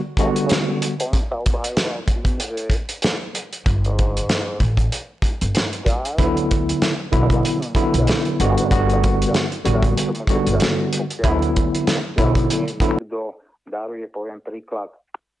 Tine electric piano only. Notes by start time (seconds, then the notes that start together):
0.19 D3 G3 B3 F#4
6.19 D3 F#3 B3 E4
7.12 D3 F#3 B3 E4
7.75 D3 F#3 B3 E4
8.40 D3 G3 B3 F#4
8.71 D3 G3 B3 F#4
9.64 D3 G3 B3 F#4
10.29 D3 G3 B3 F#4
11.24 D3 F#3 B3 E4
12.17 D3 F#3 B3 E4
12.81 D3 F#3 B3 E4